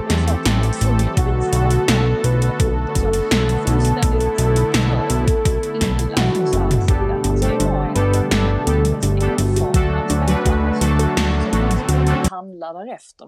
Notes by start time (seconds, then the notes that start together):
Already playing: E3 A3 C4 G4 A4
0.10 E2, snare, closed hi-hat
0.28 closed hi-hat
0.45 A1, snare, closed hi-hat
0.63 closed hi-hat
0.81 A1, closed hi-hat
0.99 closed hi-hat
1.17 B1 D3 A3 B3 F#4, kick, closed hi-hat
1.53 B1, closed hi-hat
1.70 closed hi-hat
1.88 B1 A4, snare, closed hi-hat
2.24 B1 B4, closed hi-hat
2.42 closed hi-hat
2.60 B1 A4, kick, closed hi-hat
2.95 F#1, kick, closed hi-hat
3.13 closed hi-hat
3.31 B1, snare, closed hi-hat
3.49 closed hi-hat
3.67 B1, closed hi-hat
3.85 closed hi-hat
4.02 B1 E4, kick, closed hi-hat
4.20 closed hi-hat
4.38 B1, closed hi-hat
4.56 closed hi-hat
4.74 B1, snare, closed hi-hat
5.10 B1, closed hi-hat
5.28 kick, closed hi-hat
5.45 B1, kick, closed hi-hat
5.63 closed hi-hat
5.81 B1, kick, snare, closed hi-hat
5.99 closed hi-hat
6.17 B1 F#4, snare, closed hi-hat, high tom
6.35 closed hi-hat, high tom
6.53 F#1, closed hi-hat
6.71 closed hi-hat, mid tom
6.88 G1 B2 D3 G3 A3 B3 D4 G4 A4, kick, closed hi-hat, riser
7.24 G1 B3, closed hi-hat
7.41 G3 A3 D4 G4 A4 C5, closed hi-hat
7.60 G1 D4, closed hi-hat
7.95 G1 G3 B3 D4 G4 A4 B4, closed hi-hat
8.13 G4, closed hi-hat
8.31 G1 G3 B3 D4 G4 A4, snare, closed hi-hat
8.67 D2 B3 D4 G4 A4, closed hi-hat
8.85 G3, closed hi-hat
9.03 G1 D4 G4, closed hi-hat
9.20 B3 D4 G4 A4, closed hi-hat
9.38 G1 G3 F#4, closed hi-hat
9.56 G4, closed hi-hat
9.74 D2 D3 F#3 A3 D4 F#4 A4, kick, closed hi-hat
10.10 D2 D4, closed hi-hat
10.28 F#3 A3 D4 F#4 B4, closed hi-hat
10.45 D2 F#4, kick, closed hi-hat
10.81 D2 F#3 A3 D4 F#4 A4, closed hi-hat
10.99 A4, closed hi-hat
11.17 D2 F#3 A3 D4 F#4 A4, snare, closed hi-hat
11.52 A1 A3 D4 F#4 A4, closed hi-hat
11.71 F#3, closed hi-hat
11.88 D2 F#4, closed hi-hat
12.06 A3 D4 F#4 A4, closed hi-hat
12.24 D2 F#3, closed hi-hat